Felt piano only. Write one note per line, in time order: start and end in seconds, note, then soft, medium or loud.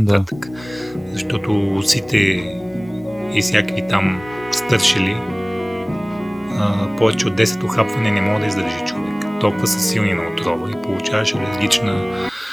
0.32 2.11 B1 soft
0.49 0.73 D#4 soft
0.64 0.89 B4 soft
0.80 1.05 F#4 soft
0.95 1.20 F#2 soft
1.09 1.34 D#4 soft
1.26 1.50 B4 soft
1.42 1.90 F#4 soft
1.72 1.95 D#4 soft
1.86 2.10 B4 soft
2.02 2.16 F#4 soft
2.16 4.02 A#1 soft
2.31 2.54 D#4 soft
2.45 2.68 C#5 soft
2.60 2.84 F#4 soft
2.74 2.99 A#2 soft
2.89 3.14 D#4 soft
3.04 3.30 C#5 soft
3.21 3.75 F#4 soft
3.53 3.81 D#4 soft
3.71 3.98 C#5 soft
3.88 4.05 F#4 soft
4.05 5.84 B1 soft
4.37 4.86 F#4 soft
4.69 5.17 F#2 soft
4.97 5.46 D#4 soft
5.28 5.76 F#2 soft
5.58 5.88 F#4 soft
5.88 7.70 A#1 soft
6.20 6.68 F#4 soft
6.50 6.98 A#2 soft
6.80 7.29 C#4 soft
7.12 7.62 A#2 soft
7.43 7.74 F#4 soft
7.75 9.50 G#2 soft
8.05 8.52 G#4 soft
8.36 8.83 D#3 soft
8.65 9.12 B3 soft
8.95 9.42 D#3 soft
9.25 9.54 G#4 soft
9.54 11.30 G#2 soft
9.85 10.32 G#4 soft
10.16 10.63 G#3 soft
10.45 10.92 B3 soft
10.73 11.21 G#3 soft
11.04 11.34 G#4 soft
11.34 12.29 B1 medium
11.63 12.11 F#4 soft
11.93 12.29 F#2 soft
12.24 12.29 B3 soft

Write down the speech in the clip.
нататък. Защото усите и всякакви там стършили повече от 10 охапвания не мога да издържи човек. Толкова са силни на отрова и получаваш алергична